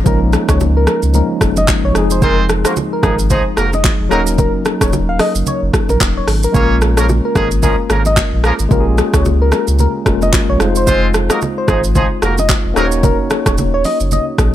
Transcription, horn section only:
2.22 2.44 G#3 loud
2.22 2.44 C4 loud
2.22 2.44 F4 loud
2.22 2.44 C5 loud
2.65 2.74 A#3 medium
2.65 2.74 F#4 medium
2.65 2.74 A#4 medium
3.03 3.16 F3 medium
3.03 3.16 G#3 medium
3.03 3.16 D#4 medium
3.03 3.16 G#4 medium
3.30 3.43 F3 medium
3.30 3.43 G#3 medium
3.30 3.43 D#4 medium
3.30 3.43 G#4 loud
3.57 3.70 A#3 medium
3.57 3.70 F#4 medium
3.57 3.70 A#4 medium
4.11 4.21 F#3 medium
4.11 4.21 A#3 medium
4.11 4.21 D#4 medium
4.11 4.21 A#4 loud
6.54 6.76 A#3 loud
6.54 6.76 C#4 loud
6.54 6.76 G#4 loud
6.54 6.76 C#5 loud
6.97 7.07 F3 medium
6.97 7.07 A#3 medium
6.97 7.06 C#4 medium
6.97 7.07 A#4 medium
7.36 7.48 F3 medium
7.36 7.48 G#3 medium
7.36 7.48 C#4 medium
7.36 7.48 G#4 medium
7.62 7.75 F3 medium
7.62 7.75 G#3 medium
7.62 7.75 C#4 medium
7.62 7.75 G#4 medium
7.90 8.02 F3 medium
7.90 8.02 A#3 medium
7.90 8.02 C#4 medium
7.90 8.02 A#4 medium
8.44 8.53 F3 medium
8.44 8.53 A#3 medium
8.44 8.53 C#4 medium
8.44 8.53 A#4 loud
10.87 11.09 G#3 loud
10.87 11.09 C4 loud
10.87 11.09 F4 loud
10.87 11.09 C5 loud
11.30 11.39 A#3 medium
11.30 11.39 F#4 medium
11.30 11.39 A#4 medium
11.68 11.81 F3 medium
11.68 11.81 G#3 medium
11.68 11.81 D#4 medium
11.68 11.81 G#4 medium
11.95 12.08 F3 medium
11.95 12.08 G#3 medium
11.95 12.08 D#4 medium
11.95 12.08 G#4 loud
12.22 12.35 A#3 medium
12.22 12.35 F#4 medium
12.22 12.35 A#4 medium
12.76 12.86 F#3 medium
12.76 12.86 A#3 medium
12.76 12.86 D#4 medium
12.76 12.86 A#4 loud

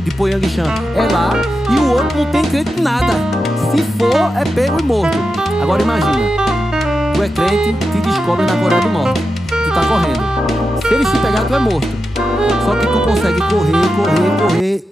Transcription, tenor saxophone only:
0.68 0.82 A3 medium
0.81 1.00 A#3 medium
1.02 1.16 D4 medium
1.14 1.34 G4 medium
1.34 1.48 A#4 medium
1.47 1.68 G#4 medium
1.67 1.80 G4 medium
1.79 1.99 F4 medium
2.00 2.16 D#4 medium
2.14 2.33 D4 medium
2.34 2.40 F4 medium
3.02 3.14 F4 loud
3.13 3.33 D#4 medium
4.02 4.12 F4 medium
4.14 4.26 D#4 medium
5.03 5.19 E4 loud
5.17 5.36 F4 medium
5.38 5.51 G4 medium
5.50 5.72 G#4 medium
5.70 5.85 C4 medium
5.84 6.04 D#4 medium
6.03 6.19 G4 medium
6.17 6.37 G#4 medium
6.38 6.53 G4 loud
6.52 6.70 F4 medium
6.72 6.86 D#4 medium
6.85 7.16 D4 medium
7.38 7.52 G4 loud
7.50 7.70 G#4 loud
7.73 7.87 C4 medium
7.86 8.07 D#4 medium
8.06 8.20 G4 loud
8.19 8.38 F4 medium
8.38 8.53 D#4 loud
8.52 8.71 D4 medium
8.71 8.87 F4 loud
8.85 9.05 D#4 medium
9.05 9.11 C4 medium
9.52 9.72 A#4 loud
9.71 10.06 G4 loud
10.04 10.21 D#4 medium
10.19 10.38 G4 medium
10.85 11.03 A#4 loud
11.04 11.35 G4 loud
11.39 11.44 D#4 medium
11.52 11.64 G4 medium
12.18 12.39 F4 loud
12.38 12.53 G#4 loud
12.52 12.73 G4 loud
12.72 12.88 A#4 loud
12.87 13.06 B4 loud
13.07 13.23 G#4 loud
13.21 13.40 A#4 medium
13.40 13.56 G4 medium
13.54 13.73 G#4 medium
13.73 13.89 G4 loud
13.87 14.06 F4 medium
14.07 14.22 D#4 medium
14.21 14.39 D4 medium
14.40 14.56 F4 medium
14.54 14.60 G#4 medium

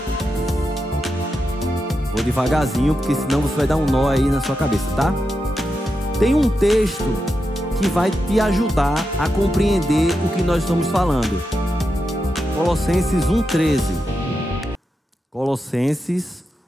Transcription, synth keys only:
0.20 0.89 F3 medium
0.20 0.89 A3 medium
0.20 0.89 D4 medium
0.20 0.89 F4 medium
0.20 0.89 A4 loud
1.05 1.91 F3 medium
1.05 1.91 A3 medium
1.05 1.91 D4 medium
1.05 1.91 F4 medium
1.05 1.91 A4 loud
2.46 2.68 F3 medium
2.46 2.68 A3 medium
2.46 2.68 D4 medium
2.46 2.68 F4 medium
2.46 2.69 G4 medium
2.75 3.18 G3 medium
2.75 3.18 C4 medium
2.75 3.19 D#4 medium
2.75 3.19 G4 medium
2.75 3.19 C5 loud
3.31 4.17 G3 medium
3.31 4.17 C4 medium
3.31 4.17 D#4 medium
3.31 4.17 G4 medium
3.31 4.17 A4 loud
3.60 3.86 A5 medium
3.88 4.41 G5 medium
4.45 4.97 D#5 medium
4.73 4.95 G3 medium
4.73 4.95 C4 medium
4.73 4.95 D#4 medium
4.73 4.95 G4 medium
4.73 4.95 C5 medium
5.01 5.45 G3 medium
5.01 5.45 A#3 medium
5.01 5.45 D4 medium
5.01 5.45 G4 medium
5.01 5.45 A#4 medium
5.58 6.44 G3 medium
5.58 6.44 A#3 medium
5.58 6.44 D4 medium
5.58 6.44 G4 medium
5.58 6.44 A#4 loud
6.99 7.68 F3 medium
6.99 7.68 A3 medium
6.99 7.68 C4 medium
6.99 7.68 F4 medium
6.99 7.68 A4 loud
7.84 8.70 F3 medium
7.84 8.70 A3 medium
7.84 8.70 C4 medium
7.84 8.70 F4 medium
7.84 8.70 A4 loud
9.26 9.94 F3 medium
9.26 9.94 A3 medium
9.26 9.94 D4 medium
9.26 9.94 F4 medium
9.26 9.95 A4 loud
10.10 10.96 F3 medium
10.10 10.96 A3 medium
10.10 10.96 D4 medium
10.10 10.96 F4 medium
10.10 10.97 G4 loud
11.52 11.74 F3 medium
11.52 11.74 A3 medium
11.52 11.74 D4 medium
11.52 11.74 F4 medium
11.52 11.74 A4 medium
11.80 12.24 D#3 medium
11.80 12.24 G3 medium
11.80 12.24 C4 medium
11.80 12.24 D#4 medium
11.80 12.24 G4 loud
12.37 13.23 D#3 medium
12.37 13.23 G3 medium
12.37 13.23 C4 medium
12.37 13.23 D#4 medium
12.37 13.23 G4 loud
13.78 14.00 D#3 medium
13.78 14.00 G3 medium
13.78 14.00 C4 medium
13.78 14.01 D#4 medium
13.78 14.01 G4 medium
14.07 14.51 A#3 medium
14.07 14.51 D4 medium
14.07 14.51 F4 medium
14.07 14.51 G4 medium
14.63 14.75 A#3 medium
14.63 14.75 D4 medium
14.63 14.75 F4 medium
14.63 14.75 G4 medium

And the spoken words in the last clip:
Eu vou devagarzinho, porque senão você vai dar um nó aí na sua cabeça, tá? Tem um texto que vai te ajudar a compreender o que nós estamos falando. Colossenses 1,13. Colossenses